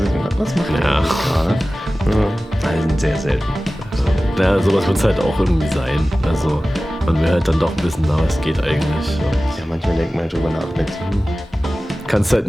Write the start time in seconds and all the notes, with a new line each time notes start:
0.05 C2 A#3 C4 D4 E4 A4 D5, kick, closed hi-hat, tambourine, muted conga
0.19 tambourine
0.31 C3, muted overdriven electric guitar stroke, muted clean electric guitar stroke, kick, closed hi-hat, tambourine, muted conga
0.45 C3 A3 A#3 E4 A4 D5, snare, tambourine
0.57 A#3 D4 E4 A4 D5, muted clean electric guitar stroke, snare, closed hi-hat, tambourine, high conga
0.73 A#3
0.83 C2 G3, muted overdriven electric guitar stroke, open hi-hat, tambourine, muted conga
0.97 A#3 E4 A4 E5, snare, low conga
1.08 G3 A#3 E4 A4 D5, closed hi-hat, tambourine
1.24 C3
1.33 muted overdriven electric guitar stroke, muted clean electric guitar stroke, kick, snare, closed hi-hat, tambourine, muted conga
1.49 C3 G3 A#3 E4 A4 E5, closed hi-hat, tambourine
1.59 G1, muted overdriven electric guitar stroke, muted clean electric guitar stroke, snare, closed hi-hat, tambourine, high conga
1.74 A#3 E4 A4 D5, closed hi-hat
1.85 F1 A3, muted overdriven electric guitar stroke, open hi-hat, tambourine, high conga
2.00 F#1 G3, muted overdriven electric guitar stroke, kick, snare, high conga
2.10 G1 G3 A#3 D4 F4 A4 D5, kick, closed hi-hat, tambourine, muted conga
2.26 tambourine
2.37 G2, muted overdriven electric guitar stroke, muted clean electric guitar stroke, closed hi-hat, tambourine, muted conga
2.52 G2 A3 A#3 F4 A4 D5, kick, snare, tambourine
2.63 A#3 D4 F4 A4 D5, muted clean electric guitar stroke, snare, closed hi-hat, tambourine, high conga
2.77 A#3
2.89 A1 G3, muted overdriven electric guitar stroke, closed hi-hat, tambourine, muted conga, low conga
3.04 A#3 F4 A4 E5, snare
3.15 A1 G3, closed hi-hat, tambourine
3.29 A1, muted overdriven electric guitar stroke, kick, snare, tambourine
3.40 A#3 F4 A4 D5, muted clean electric guitar stroke, closed hi-hat, tambourine, muted conga
3.55 G3, muted overdriven electric guitar stroke, snare, closed hi-hat, tambourine
3.66 muted clean electric guitar stroke, muted overdriven electric guitar stroke, snare, closed hi-hat, tambourine, high conga
3.81 muted overdriven electric guitar stroke, closed hi-hat
3.92 A#1 A3, open hi-hat, tambourine, high conga
4.06 F#1 G3 A#3 F4 A4 D5, kick
4.18 G1 G3 A#3 D4 F4 A4 D5, kick, closed hi-hat, tambourine, muted conga
4.32 tambourine
4.43 G2, muted clean electric guitar stroke, muted overdriven electric guitar stroke, kick, closed hi-hat, tambourine, muted conga
4.58 G2 A3 A#3 F4 A4 D5, snare, tambourine
4.69 A3 A#3 D4 F4 A4 D5, muted clean electric guitar stroke, snare, closed hi-hat, tambourine, high conga
4.76 A#3
4.84 A#3
4.95 A1 G3, muted overdriven electric guitar stroke, closed hi-hat, tambourine, muted conga
5.09 A#3 F4 A4 E5, snare, low conga
5.21 A1 G3 A#3 F4 A4 D5, closed hi-hat, tambourine
5.36 A1, tambourine
5.46 muted clean electric guitar stroke, muted overdriven electric guitar stroke, kick, snare, closed hi-hat, tambourine, muted conga, low conga
5.60 G3 A#3 F4 A4 E5, closed hi-hat, tambourine
5.72 muted clean electric guitar stroke, muted overdriven electric guitar stroke, snare, closed hi-hat, tambourine, high conga
5.86 A#3 F4 A4 D5, closed hi-hat
5.97 A#1 A3, muted overdriven electric guitar stroke, open hi-hat, tambourine, high conga
6.12 B1 G3, muted overdriven electric guitar stroke, kick
6.23 C2 A#3 C4 D4 E4 A4 D5, kick, closed hi-hat, tambourine, muted conga
6.49 C3, muted clean electric guitar stroke, muted overdriven electric guitar stroke, closed hi-hat, tambourine
6.64 C3 A3 A#3 E4 A4 D5, kick, snare
6.75 A#3 D4 E4 A4 D5, muted clean electric guitar stroke, snare, closed hi-hat, tambourine, high conga
6.82 A#4
6.90 A#3
7.01 D2 G3, muted overdriven electric guitar stroke, closed hi-hat, tambourine, muted conga, low conga
7.15 A#3 E4 A4 E5, snare
7.26 D2 G3, closed hi-hat, tambourine
7.41 D2, muted overdriven electric guitar stroke, kick, snare, tambourine
7.52 A#3 E4 A4 D5, muted clean electric guitar stroke, closed hi-hat, tambourine, muted conga
7.67 G3, muted overdriven electric guitar stroke, snare, closed hi-hat
7.78 muted overdriven electric guitar stroke, muted clean electric guitar stroke, snare, closed hi-hat, tambourine, high conga
7.93 muted overdriven electric guitar stroke, closed hi-hat
8.03 E2 A3, open hi-hat, tambourine, high conga
8.18 B1 G3 A#3 E4 A4 D5, kick
8.29 C2 A#3 C4 D4 E4 A4 D5, kick, closed hi-hat, tambourine, muted conga
8.43 tambourine
8.54 C3, muted overdriven electric guitar stroke, muted clean electric guitar stroke, kick, closed hi-hat, tambourine, muted conga
8.69 C3 A3 A#3 E4 A4 D5, snare, tambourine
8.80 A#3 D4 E4 A4 A#4 D5, muted clean electric guitar stroke, snare, closed hi-hat, tambourine, high conga
8.96 A#3
9.05 D2 G3, muted overdriven electric guitar stroke, open hi-hat, tambourine, muted conga
9.19 A#3 E4 A4 E5, snare, low conga
9.31 C2 A#3 D4 E4 A4 A#4 D5, kick, snare, crash
9.83 C2 A#3 E4 A4 E5 A5, kick, snare, crash
10.35 D2 C4 D4 E4 F4 A4 E5, kick, closed hi-hat, tambourine, muted conga
10.49 muted clean electric guitar stroke, closed hi-hat, tambourine
10.61 D3 C4 E4 F4 A4, muted overdriven electric guitar stroke, closed hi-hat, tambourine, muted conga
10.75 D3 C4 F4 A4 E5, kick, snare, tambourine
10.87 C4 F4 A4 E5, snare, closed hi-hat, tambourine, high conga
11.02 A3
11.12 D2, muted overdriven electric guitar stroke, muted clean electric guitar stroke, kick, closed hi-hat, tambourine, muted conga, low conga
11.27 F3 C4 F4 A4 F5, snare
11.38 D2, closed hi-hat, tambourine
11.53 D2, muted overdriven electric guitar stroke, kick, snare, tambourine
11.63 G3 C4 E4 F4 A4 E5, open hi-hat, tambourine, muted conga
11.78 muted overdriven electric guitar stroke, snare, tambourine
11.89 A3, muted overdriven electric guitar stroke, snare, closed hi-hat, tambourine, high conga
12.05 muted overdriven electric guitar stroke
12.16 F2, muted clean electric guitar stroke, closed hi-hat, tambourine, high conga
12.30 C#2 F3 C4 F4 A4 E5, kick, closed hi-hat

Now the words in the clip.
sagt, was macht der ja. gerade? Ja. Die sind sehr selten. So. Ja, sowas wird es halt auch irgendwie sein. Also ja. man will halt dann doch wissen, na, was geht eigentlich. Und ja, manchmal denkt man halt drüber nach, nicht, hm. Kannst halt,